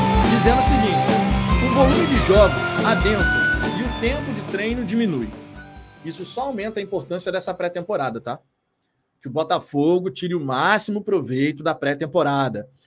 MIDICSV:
0, 0, Header, 1, 4, 480
1, 0, Start_track
1, 0, Tempo, 424328
1, 1714, Time_signature, 4, 2, 24, 8
1, 11908, End_track
2, 0, Start_track
2, 0, Title_t, "Lead electric guitar"
2, 0, Program_c, 0, 29
2, 0, Note_on_c, 0, 69, 97
2, 240, Note_on_c, 0, 67, 87
2, 286, Note_off_c, 0, 69, 0
2, 1410, Note_off_c, 0, 67, 0
2, 1684, Note_on_c, 0, 72, 96
2, 2044, Note_on_c, 0, 76, 98
2, 2070, Note_off_c, 0, 72, 0
2, 2635, Note_off_c, 0, 76, 0
2, 2639, Note_on_c, 0, 77, 97
2, 3110, Note_off_c, 0, 77, 0
2, 3124, Note_on_c, 0, 77, 91
2, 3608, Note_on_c, 0, 78, 109
2, 3633, Note_off_c, 0, 77, 0
2, 4066, Note_off_c, 0, 78, 0
2, 4112, Note_on_c, 0, 81, 104
2, 4344, Note_off_c, 0, 81, 0
2, 4358, Note_on_c, 0, 81, 113
2, 4802, Note_off_c, 0, 81, 0
2, 6296, Note_on_c, 0, 79, 118
2, 7027, Note_off_c, 0, 79, 0
2, 7031, Note_on_c, 0, 74, 82
2, 7237, Note_off_c, 0, 74, 0
2, 7256, Note_on_c, 0, 76, 107
2, 7480, Note_off_c, 0, 76, 0
2, 7494, Note_on_c, 0, 76, 91
2, 8880, Note_off_c, 0, 76, 0
2, 11908, End_track
3, 0, Start_track
3, 0, Title_t, "Distorted electric guitar"
3, 0, Program_c, 1, 30
3, 32, Note_on_c, 1, 48, 85
3, 38, Note_on_c, 1, 55, 106
3, 50, Note_on_c, 1, 60, 90
3, 253, Note_off_c, 1, 48, 0
3, 253, Note_off_c, 1, 55, 0
3, 266, Note_on_c, 1, 55, 99
3, 267, Note_on_c, 1, 48, 92
3, 276, Note_off_c, 1, 60, 0
3, 280, Note_on_c, 1, 60, 98
3, 493, Note_off_c, 1, 48, 0
3, 502, Note_off_c, 1, 55, 0
3, 506, Note_on_c, 1, 48, 81
3, 515, Note_on_c, 1, 55, 79
3, 520, Note_off_c, 1, 60, 0
3, 525, Note_on_c, 1, 60, 97
3, 728, Note_off_c, 1, 48, 0
3, 740, Note_off_c, 1, 55, 0
3, 742, Note_on_c, 1, 48, 95
3, 748, Note_off_c, 1, 60, 0
3, 754, Note_on_c, 1, 55, 104
3, 762, Note_on_c, 1, 60, 101
3, 979, Note_off_c, 1, 48, 0
3, 981, Note_off_c, 1, 55, 0
3, 984, Note_off_c, 1, 60, 0
3, 993, Note_on_c, 1, 48, 86
3, 995, Note_on_c, 1, 55, 88
3, 998, Note_on_c, 1, 60, 92
3, 1216, Note_off_c, 1, 48, 0
3, 1218, Note_off_c, 1, 55, 0
3, 1228, Note_off_c, 1, 60, 0
3, 1230, Note_on_c, 1, 48, 88
3, 1231, Note_on_c, 1, 55, 102
3, 1242, Note_on_c, 1, 60, 107
3, 1448, Note_off_c, 1, 48, 0
3, 1454, Note_off_c, 1, 55, 0
3, 1462, Note_on_c, 1, 48, 91
3, 1463, Note_off_c, 1, 60, 0
3, 1468, Note_on_c, 1, 55, 89
3, 1477, Note_on_c, 1, 60, 97
3, 1690, Note_off_c, 1, 48, 0
3, 1695, Note_on_c, 1, 41, 96
3, 1696, Note_off_c, 1, 55, 0
3, 1701, Note_off_c, 1, 60, 0
3, 1708, Note_on_c, 1, 48, 94
3, 1714, Note_on_c, 1, 53, 118
3, 1931, Note_off_c, 1, 41, 0
3, 1937, Note_off_c, 1, 48, 0
3, 1943, Note_off_c, 1, 53, 0
3, 1944, Note_on_c, 1, 41, 94
3, 1951, Note_on_c, 1, 48, 97
3, 1957, Note_on_c, 1, 53, 106
3, 2152, Note_off_c, 1, 41, 0
3, 2161, Note_off_c, 1, 48, 0
3, 2165, Note_on_c, 1, 41, 91
3, 2168, Note_off_c, 1, 53, 0
3, 2174, Note_on_c, 1, 48, 97
3, 2182, Note_on_c, 1, 53, 109
3, 2411, Note_off_c, 1, 41, 0
3, 2416, Note_off_c, 1, 48, 0
3, 2420, Note_off_c, 1, 53, 0
3, 2424, Note_on_c, 1, 41, 92
3, 2430, Note_on_c, 1, 48, 91
3, 2434, Note_on_c, 1, 53, 96
3, 2643, Note_off_c, 1, 41, 0
3, 2650, Note_off_c, 1, 48, 0
3, 2656, Note_on_c, 1, 41, 85
3, 2658, Note_off_c, 1, 53, 0
3, 2664, Note_on_c, 1, 48, 99
3, 2672, Note_on_c, 1, 53, 99
3, 2871, Note_off_c, 1, 41, 0
3, 2885, Note_off_c, 1, 48, 0
3, 2885, Note_on_c, 1, 41, 85
3, 2887, Note_off_c, 1, 53, 0
3, 2899, Note_on_c, 1, 48, 94
3, 2900, Note_on_c, 1, 53, 98
3, 3120, Note_off_c, 1, 41, 0
3, 3129, Note_off_c, 1, 48, 0
3, 3134, Note_on_c, 1, 41, 103
3, 3140, Note_off_c, 1, 53, 0
3, 3143, Note_on_c, 1, 48, 100
3, 3154, Note_on_c, 1, 53, 111
3, 3355, Note_off_c, 1, 41, 0
3, 3368, Note_off_c, 1, 48, 0
3, 3369, Note_on_c, 1, 41, 89
3, 3370, Note_off_c, 1, 53, 0
3, 3381, Note_on_c, 1, 48, 90
3, 3384, Note_on_c, 1, 53, 93
3, 3606, Note_off_c, 1, 41, 0
3, 3611, Note_on_c, 1, 38, 84
3, 3613, Note_off_c, 1, 48, 0
3, 3614, Note_off_c, 1, 53, 0
3, 3620, Note_on_c, 1, 45, 102
3, 3624, Note_on_c, 1, 50, 100
3, 3842, Note_off_c, 1, 38, 0
3, 3843, Note_off_c, 1, 45, 0
3, 3855, Note_on_c, 1, 38, 81
3, 3857, Note_on_c, 1, 45, 92
3, 3859, Note_off_c, 1, 50, 0
3, 3873, Note_on_c, 1, 50, 97
3, 4079, Note_off_c, 1, 38, 0
3, 4085, Note_off_c, 1, 45, 0
3, 4093, Note_on_c, 1, 38, 85
3, 4094, Note_off_c, 1, 50, 0
3, 4099, Note_on_c, 1, 45, 103
3, 4107, Note_on_c, 1, 50, 106
3, 4316, Note_off_c, 1, 38, 0
3, 4326, Note_off_c, 1, 45, 0
3, 4329, Note_on_c, 1, 38, 88
3, 4335, Note_off_c, 1, 50, 0
3, 4339, Note_on_c, 1, 45, 81
3, 4349, Note_on_c, 1, 50, 89
3, 4563, Note_off_c, 1, 38, 0
3, 4573, Note_off_c, 1, 45, 0
3, 4577, Note_on_c, 1, 38, 104
3, 4578, Note_off_c, 1, 50, 0
3, 4587, Note_on_c, 1, 45, 101
3, 4592, Note_on_c, 1, 50, 116
3, 4808, Note_off_c, 1, 38, 0
3, 4815, Note_off_c, 1, 45, 0
3, 4821, Note_on_c, 1, 38, 92
3, 4829, Note_off_c, 1, 50, 0
3, 4829, Note_on_c, 1, 45, 98
3, 4843, Note_on_c, 1, 50, 95
3, 5043, Note_off_c, 1, 38, 0
3, 5052, Note_off_c, 1, 45, 0
3, 5054, Note_off_c, 1, 50, 0
3, 5057, Note_on_c, 1, 38, 99
3, 5066, Note_on_c, 1, 45, 93
3, 5068, Note_on_c, 1, 50, 115
3, 5291, Note_off_c, 1, 38, 0
3, 5295, Note_off_c, 1, 45, 0
3, 5297, Note_off_c, 1, 50, 0
3, 5297, Note_on_c, 1, 43, 95
3, 5311, Note_on_c, 1, 50, 107
3, 5315, Note_on_c, 1, 55, 110
3, 5530, Note_off_c, 1, 43, 0
3, 5536, Note_off_c, 1, 50, 0
3, 5544, Note_on_c, 1, 43, 109
3, 5549, Note_on_c, 1, 50, 91
3, 5551, Note_off_c, 1, 55, 0
3, 5556, Note_on_c, 1, 55, 105
3, 5764, Note_off_c, 1, 43, 0
3, 5775, Note_off_c, 1, 50, 0
3, 5778, Note_on_c, 1, 43, 92
3, 5788, Note_off_c, 1, 55, 0
3, 5789, Note_on_c, 1, 50, 102
3, 5793, Note_on_c, 1, 55, 106
3, 5999, Note_off_c, 1, 43, 0
3, 6003, Note_off_c, 1, 50, 0
3, 6013, Note_on_c, 1, 43, 96
3, 6017, Note_on_c, 1, 50, 89
3, 6023, Note_off_c, 1, 55, 0
3, 6027, Note_on_c, 1, 55, 100
3, 6250, Note_off_c, 1, 43, 0
3, 6257, Note_off_c, 1, 50, 0
3, 6264, Note_on_c, 1, 43, 83
3, 6271, Note_on_c, 1, 50, 89
3, 6275, Note_off_c, 1, 55, 0
3, 6279, Note_on_c, 1, 55, 102
3, 6487, Note_off_c, 1, 43, 0
3, 6493, Note_off_c, 1, 50, 0
3, 6500, Note_on_c, 1, 43, 100
3, 6502, Note_off_c, 1, 55, 0
3, 6506, Note_on_c, 1, 50, 111
3, 6507, Note_on_c, 1, 55, 118
3, 6736, Note_off_c, 1, 43, 0
3, 6745, Note_off_c, 1, 50, 0
3, 6749, Note_on_c, 1, 43, 91
3, 6759, Note_on_c, 1, 50, 92
3, 6760, Note_off_c, 1, 55, 0
3, 6764, Note_on_c, 1, 55, 91
3, 6960, Note_off_c, 1, 43, 0
3, 6972, Note_off_c, 1, 50, 0
3, 6974, Note_on_c, 1, 43, 101
3, 6985, Note_off_c, 1, 55, 0
3, 6986, Note_on_c, 1, 50, 106
3, 6989, Note_on_c, 1, 55, 107
3, 7200, Note_off_c, 1, 43, 0
3, 7210, Note_off_c, 1, 50, 0
3, 7214, Note_on_c, 1, 43, 91
3, 7223, Note_on_c, 1, 50, 95
3, 7230, Note_off_c, 1, 55, 0
3, 7234, Note_on_c, 1, 55, 103
3, 7450, Note_off_c, 1, 43, 0
3, 7455, Note_off_c, 1, 50, 0
3, 7464, Note_on_c, 1, 48, 96
3, 7477, Note_off_c, 1, 55, 0
3, 7477, Note_on_c, 1, 55, 94
3, 7481, Note_on_c, 1, 60, 101
3, 7689, Note_off_c, 1, 48, 0
3, 7697, Note_off_c, 1, 55, 0
3, 7703, Note_on_c, 1, 48, 92
3, 7707, Note_off_c, 1, 60, 0
3, 7710, Note_on_c, 1, 55, 94
3, 7721, Note_on_c, 1, 60, 101
3, 7927, Note_off_c, 1, 48, 0
3, 7941, Note_off_c, 1, 55, 0
3, 7941, Note_on_c, 1, 48, 95
3, 7946, Note_off_c, 1, 60, 0
3, 7955, Note_on_c, 1, 55, 104
3, 7960, Note_on_c, 1, 60, 117
3, 8179, Note_off_c, 1, 48, 0
3, 8188, Note_off_c, 1, 55, 0
3, 8192, Note_on_c, 1, 48, 82
3, 8193, Note_off_c, 1, 60, 0
3, 8201, Note_on_c, 1, 55, 92
3, 8206, Note_on_c, 1, 60, 93
3, 8413, Note_off_c, 1, 48, 0
3, 8414, Note_off_c, 1, 55, 0
3, 8424, Note_off_c, 1, 60, 0
3, 8426, Note_on_c, 1, 48, 103
3, 8428, Note_on_c, 1, 55, 105
3, 8437, Note_on_c, 1, 60, 105
3, 8656, Note_off_c, 1, 55, 0
3, 8658, Note_off_c, 1, 48, 0
3, 8667, Note_off_c, 1, 60, 0
3, 8669, Note_on_c, 1, 55, 84
3, 8672, Note_on_c, 1, 48, 86
3, 8680, Note_on_c, 1, 60, 89
3, 8887, Note_off_c, 1, 48, 0
3, 8895, Note_off_c, 1, 55, 0
3, 8901, Note_off_c, 1, 60, 0
3, 8901, Note_on_c, 1, 48, 88
3, 8909, Note_on_c, 1, 55, 105
3, 8915, Note_on_c, 1, 60, 110
3, 9122, Note_off_c, 1, 48, 0
3, 9132, Note_off_c, 1, 55, 0
3, 9135, Note_on_c, 1, 48, 87
3, 9136, Note_off_c, 1, 60, 0
3, 9146, Note_on_c, 1, 55, 90
3, 9149, Note_on_c, 1, 60, 98
3, 9371, Note_off_c, 1, 48, 0
3, 9376, Note_off_c, 1, 55, 0
3, 9378, Note_off_c, 1, 60, 0
3, 11908, End_track
4, 0, Start_track
4, 0, Title_t, "Drums"
4, 53, Note_on_c, 9, 49, 64
4, 163, Note_on_c, 9, 36, 100
4, 166, Note_off_c, 9, 49, 0
4, 273, Note_on_c, 9, 38, 124
4, 276, Note_off_c, 9, 36, 0
4, 277, Note_on_c, 9, 49, 84
4, 386, Note_off_c, 9, 38, 0
4, 390, Note_off_c, 9, 49, 0
4, 519, Note_on_c, 9, 36, 87
4, 520, Note_on_c, 9, 49, 68
4, 632, Note_off_c, 9, 36, 0
4, 634, Note_off_c, 9, 49, 0
4, 756, Note_on_c, 9, 36, 120
4, 757, Note_on_c, 9, 49, 85
4, 869, Note_off_c, 9, 36, 0
4, 870, Note_off_c, 9, 49, 0
4, 995, Note_on_c, 9, 49, 66
4, 1108, Note_off_c, 9, 49, 0
4, 1225, Note_on_c, 9, 38, 124
4, 1229, Note_on_c, 9, 49, 89
4, 1338, Note_off_c, 9, 38, 0
4, 1342, Note_off_c, 9, 49, 0
4, 1472, Note_on_c, 9, 49, 71
4, 1473, Note_on_c, 9, 36, 82
4, 1585, Note_off_c, 9, 49, 0
4, 1586, Note_off_c, 9, 36, 0
4, 1708, Note_on_c, 9, 49, 79
4, 1712, Note_on_c, 9, 36, 115
4, 1821, Note_off_c, 9, 49, 0
4, 1825, Note_off_c, 9, 36, 0
4, 1954, Note_on_c, 9, 49, 64
4, 2067, Note_off_c, 9, 49, 0
4, 2071, Note_on_c, 9, 36, 87
4, 2183, Note_on_c, 9, 38, 114
4, 2184, Note_off_c, 9, 36, 0
4, 2187, Note_on_c, 9, 49, 80
4, 2296, Note_off_c, 9, 38, 0
4, 2300, Note_off_c, 9, 49, 0
4, 2431, Note_on_c, 9, 36, 88
4, 2431, Note_on_c, 9, 49, 73
4, 2544, Note_off_c, 9, 36, 0
4, 2544, Note_off_c, 9, 49, 0
4, 2671, Note_on_c, 9, 36, 127
4, 2671, Note_on_c, 9, 49, 83
4, 2784, Note_off_c, 9, 49, 0
4, 2785, Note_off_c, 9, 36, 0
4, 2913, Note_on_c, 9, 49, 66
4, 3026, Note_off_c, 9, 49, 0
4, 3151, Note_on_c, 9, 38, 116
4, 3155, Note_on_c, 9, 49, 91
4, 3264, Note_off_c, 9, 38, 0
4, 3269, Note_off_c, 9, 49, 0
4, 3395, Note_on_c, 9, 36, 95
4, 3396, Note_on_c, 9, 49, 76
4, 3508, Note_off_c, 9, 36, 0
4, 3509, Note_off_c, 9, 49, 0
4, 3636, Note_on_c, 9, 36, 109
4, 3638, Note_on_c, 9, 49, 82
4, 3749, Note_off_c, 9, 36, 0
4, 3751, Note_off_c, 9, 49, 0
4, 3886, Note_on_c, 9, 49, 70
4, 3998, Note_on_c, 9, 36, 84
4, 4000, Note_off_c, 9, 49, 0
4, 4109, Note_on_c, 9, 38, 117
4, 4111, Note_off_c, 9, 36, 0
4, 4113, Note_on_c, 9, 49, 96
4, 4222, Note_off_c, 9, 38, 0
4, 4227, Note_off_c, 9, 49, 0
4, 4360, Note_on_c, 9, 36, 91
4, 4364, Note_on_c, 9, 49, 67
4, 4473, Note_off_c, 9, 36, 0
4, 4477, Note_off_c, 9, 49, 0
4, 4598, Note_on_c, 9, 36, 122
4, 4599, Note_on_c, 9, 49, 92
4, 4711, Note_off_c, 9, 36, 0
4, 4712, Note_off_c, 9, 49, 0
4, 4840, Note_on_c, 9, 49, 68
4, 4954, Note_off_c, 9, 49, 0
4, 5072, Note_on_c, 9, 38, 114
4, 5076, Note_on_c, 9, 49, 84
4, 5185, Note_off_c, 9, 38, 0
4, 5190, Note_off_c, 9, 49, 0
4, 5317, Note_on_c, 9, 36, 112
4, 5318, Note_on_c, 9, 49, 63
4, 5430, Note_off_c, 9, 36, 0
4, 5431, Note_off_c, 9, 49, 0
4, 5556, Note_on_c, 9, 49, 83
4, 5669, Note_off_c, 9, 49, 0
4, 5792, Note_on_c, 9, 49, 65
4, 5905, Note_off_c, 9, 49, 0
4, 5916, Note_on_c, 9, 36, 96
4, 6029, Note_off_c, 9, 36, 0
4, 6029, Note_on_c, 9, 38, 118
4, 6033, Note_on_c, 9, 49, 89
4, 6142, Note_off_c, 9, 38, 0
4, 6146, Note_off_c, 9, 49, 0
4, 6278, Note_on_c, 9, 36, 84
4, 6282, Note_on_c, 9, 49, 67
4, 6392, Note_off_c, 9, 36, 0
4, 6395, Note_off_c, 9, 49, 0
4, 6514, Note_on_c, 9, 49, 91
4, 6517, Note_on_c, 9, 36, 116
4, 6627, Note_off_c, 9, 49, 0
4, 6630, Note_off_c, 9, 36, 0
4, 6760, Note_on_c, 9, 49, 73
4, 6873, Note_off_c, 9, 49, 0
4, 6989, Note_on_c, 9, 38, 118
4, 6994, Note_on_c, 9, 49, 93
4, 7102, Note_off_c, 9, 38, 0
4, 7107, Note_off_c, 9, 49, 0
4, 7231, Note_on_c, 9, 49, 75
4, 7237, Note_on_c, 9, 36, 85
4, 7345, Note_off_c, 9, 49, 0
4, 7350, Note_off_c, 9, 36, 0
4, 7472, Note_on_c, 9, 49, 87
4, 7477, Note_on_c, 9, 36, 111
4, 7585, Note_off_c, 9, 49, 0
4, 7590, Note_off_c, 9, 36, 0
4, 7723, Note_on_c, 9, 49, 69
4, 7836, Note_off_c, 9, 49, 0
4, 7840, Note_on_c, 9, 36, 89
4, 7951, Note_on_c, 9, 38, 116
4, 7954, Note_off_c, 9, 36, 0
4, 7955, Note_on_c, 9, 49, 97
4, 8064, Note_off_c, 9, 38, 0
4, 8068, Note_off_c, 9, 49, 0
4, 8200, Note_on_c, 9, 49, 69
4, 8203, Note_on_c, 9, 36, 91
4, 8313, Note_off_c, 9, 49, 0
4, 8316, Note_off_c, 9, 36, 0
4, 8442, Note_on_c, 9, 49, 85
4, 8444, Note_on_c, 9, 36, 114
4, 8555, Note_off_c, 9, 49, 0
4, 8557, Note_off_c, 9, 36, 0
4, 8693, Note_on_c, 9, 49, 68
4, 8806, Note_off_c, 9, 49, 0
4, 8930, Note_on_c, 9, 38, 117
4, 8934, Note_on_c, 9, 49, 91
4, 9043, Note_off_c, 9, 38, 0
4, 9048, Note_off_c, 9, 49, 0
4, 9167, Note_on_c, 9, 36, 89
4, 9172, Note_on_c, 9, 49, 71
4, 9280, Note_off_c, 9, 36, 0
4, 9285, Note_off_c, 9, 49, 0
4, 11908, End_track
0, 0, End_of_file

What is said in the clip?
dizendo o seguinte: o volume de jogos adensa-se e o tempo de treino diminui. Isso só aumenta a importância dessa pré-temporada, tá? Que o Botafogo tire o máximo proveito da pré-temporada.